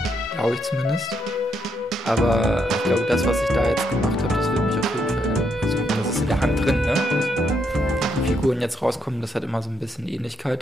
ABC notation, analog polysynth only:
X:1
M:4/4
L:1/16
Q:"Swing 16ths" 1/4=113
K:Alyd
V:1 name="Analog polysynth"
e2 c4 e2 B6 z2 | [G,CEFB]2 z3 [G,CEFB] z [G,CEFB] z2 [G,CEFB] z2 [G,CEFB] [=G,B,=DEA]2- | [=G,B,=DEA]4 z [G,B,DEA] z [G,B,DEA] z2 [G,B,DEA] z2 [G,B,DEA] z2 | [=G,=C=DEA]2 z3 [G,CDEA] z [G,CDEA] z2 [G,CDEA] z2 [G,CDEA] z2 |]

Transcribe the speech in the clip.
Glaube ich zumindest. Aber ich glaube, das, was ich da jetzt gemacht habe, das wird mich auf jeden Fall, also das ist in der Hand drin, ne? Also wie die Figuren jetzt rauskommen, das hat immer so ein bisschen Ähnlichkeit.